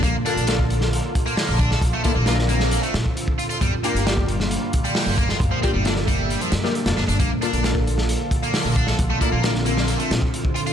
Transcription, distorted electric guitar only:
\new Staff \with { instrumentName = "Distorted electric guitar" } { \time 4/4 \key bes \lydian \tempo 4 = 134 bes16 r16 d'8 d'16 r4. bes8. d'16 a'16 | r16 a16 e'16 bes16 f'16 r16 bes8. a16 r4 f'16 f'16 | g16 r16 bes8 bes16 r4. g8. bes16 f'16 | r16 f16 c'16 g16 d'16 r16 g8. f16 r4 d'16 d'16 |
bes16 r16 d'8 d'16 r4. bes8. d'16 a'16 | r16 a16 e'16 bes16 bes16 r16 bes8. a16 r4 f'16 f'16 | }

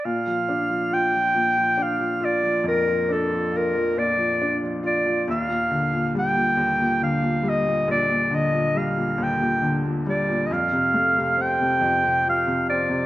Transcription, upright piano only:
\new Staff \with { instrumentName = "Upright piano" } { \clef bass \time 6/8 \key bes \major \tempo 4. = 46 bes,16 f16 d'16 f16 f'16 f16 bes,16 f16 d'16 f16 f'16 f16 | f,16 f16 d'16 f16 f'16 f16 bes,16 f16 d'16 f16 f'16 f16 | ees,16 bes,16 d16 bes,16 g16 bes,16 ees,16 bes,16 d16 bes,16 g16 bes,16 | bes,,16 bes,16 d16 bes,16 g16 bes,16 ees,16 bes,16 d16 bes,16 g16 bes,16 |
f,16 c16 a16 c16 c'16 c16 f,16 c16 f16 c16 c'16 c16 | }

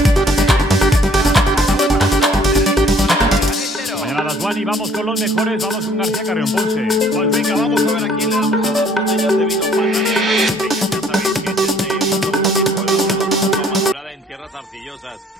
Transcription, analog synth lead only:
\new Staff \with { instrumentName = "Analog synth lead" } { \time 4/4 \key c \dorian \tempo 4 = 138 << { d''8 r8 d''8 r8 d''8 r8 d''8 c''8 | d''8 r8 d''8 r8 d''8 r8 ees''8 f''8 | r1 | r1 |
c''8 r8 d''8 r8 c''8 r8 c''8 bes'8 | d''8 r8 d''8 r8 d''8 r8 bes'8 a'8 | r1 | r1 | } \\ { r16 g'16 g'16 g'16 r16 g'16 g'16 g'16 r16 g'16 g'16 g'16 r16 g'16 r16 g'16 | r16 g'16 g'16 g'16 r16 g'16 g'16 g'16 r16 g'16 g'16 g'16 r16 g'16 r16 g'16 | r1 | r1 |
r16 d'16 d'16 d'16 r16 d'16 d'16 d'16 r16 d'16 d'16 d'16 r16 d'16 r16 d'16 | r16 g'16 g'16 g'16 r16 g'16 g'16 g'16 r16 g'16 g'16 g'16 r16 g'16 r16 g'16 | r1 | r1 | } >> }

